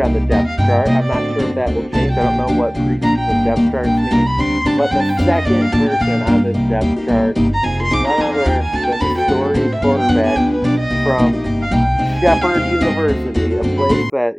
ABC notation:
X:1
M:4/4
L:1/8
Q:"Swing" 1/4=221
K:Gm
V:1 name="Violin"
z2 e f g z e d- | d2 z4 a g- | g2 z4 b g- | g2 z2 g a b =b |
c'2 a ^f (3g a g =f e | d f a g f2 z2 | [K:Cm] z6 z b | a c' d' b a f g a |
(3=a g a =b g ^f =A c =e | f g ^f a g =B d e- | e4 z f g2- | g a2 f3 e z |
z4 z =b c'2 |]
V:2 name="Steel-string acoustic guitar"
[C,G,B,EG] z [C,G,B,EG] z [C,G,B,EG] z [C,G,B,EG] z | [D,A,C^FA] z [D,A,CFA] z [D,A,CFA] z [D,A,CFA] z | [D,F,B,DG] z [D,F,B,DG] z [D,F,B,DG] z [D,F,B,DG] z | [E,G,B,DG] z [E,G,B,DG] z [E,G,B,DG] z [E,G,B,DG] z |
[D,G,CDG] z [D,G,CDG] z [D,G,CDG] z [D,G,CDG] z | [D,F,B,DG] z [D,F,B,DG] z [D,F,B,DG] z [D,F,B,DG] z | [K:Cm] [C,G,B,EG] z [C,G,B,EG] [B,EG] [C,G,B,EG] z [C,G,B,EG] z | [F,CEA] z [F,CEA] [CEA] [F,CEA] z [F,CEA] z |
[D,=A,C^F=A] z [D,A,CFA] [CFA] [D,A,CFA] z [D,A,CFA] z | [D,F,=B,DG] z [D,F,B,DG] [B,DG] [D,F,B,DG] z [D,F,B,DG] z | [C,G,B,EG] z [C,G,B,EG] [B,EG] [C,G,B,EG] z [C,G,B,EG] z | [C,A,CEG] z [C,A,CEG] [CEG] [C,A,CEG] z [C,A,CEG] z |
[D,=A,C^F=A] z [D,A,CFA] [CFA] [D,A,CFA] z [D,A,CFA] z |]
V:3 name="Upright bass" clef=bass
C,,2 E,,2 G,,2 C,2 | A,,2 ^F,,2 D,, z C,,2 | B,,,2 D,,2 C,,2 B,,,2 | G,,,2 D,,2 B,,,2 C,,2 |
D,,2 A,,2 G,,2 F,,2 | G,,2 A,,2 B,,2 G,,2 | [K:Cm] C,,2 E,, z B,,, z G,,,2 | F,,,2 C,, z F,,2 E,,2 |
D,,2 =E,,2 ^F,,2 =A,,2 | G,,2 F,,2 D,,2 =B,,,2 | C,,2 B,,,2 G,,,2 =B,,,2 | C,,2 D,,2 E,,2 G,,2 |
D,,2 =E,,2 ^F,,2 =A,,2 |]